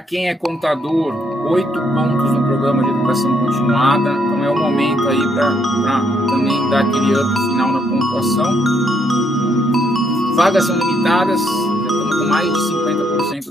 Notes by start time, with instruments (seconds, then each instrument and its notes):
0.45 ambient pad C#3 G#3 A#3 B3 D#4 F4, synth texture F4 C#5 D#5 B5 A#6, synth bell B5
1.11 synth bell C#6
1.54 synth bell D#6
1.76 synth bell F6
1.97 synth bell C#6
2.19 synth bell D#6
2.84 synth bell B5
3.05 synth bell C#6
3.48 synth bell D#6
3.69 synth bell F6
3.91 ambient pad G#2 G#3 A#3 B3, synth texture G#4 F5, synth bell B5, swell
4.56 synth bell C#6
4.98 synth bell D#6
5.21 synth bell F6
5.42 synth bell C#6
5.64 synth bell D#6
6.28 synth bell B5
6.50 synth bell C#6
6.93 synth bell D#6
7.15 synth bell F6
7.36 ambient pad C#3 G#3 A#3 B3 D#4 F4, synth bell B5
8.01 synth bell C#6
8.44 synth bell D#6
8.66 synth bell F6
8.87 synth bell C#6
9.10 synth bell D#6
9.74 synth bell B5
9.96 synth bell C#6
10.38 synth bell D#6
10.60 synth bell F6
10.81 ambient pad G#4 B4, synth bell B5
11.47 synth bell C#6
11.89 synth bell D#6
12.12 synth bell F6
12.33 synth bell C#6
12.55 synth bell D#6
13.19 synth bell B5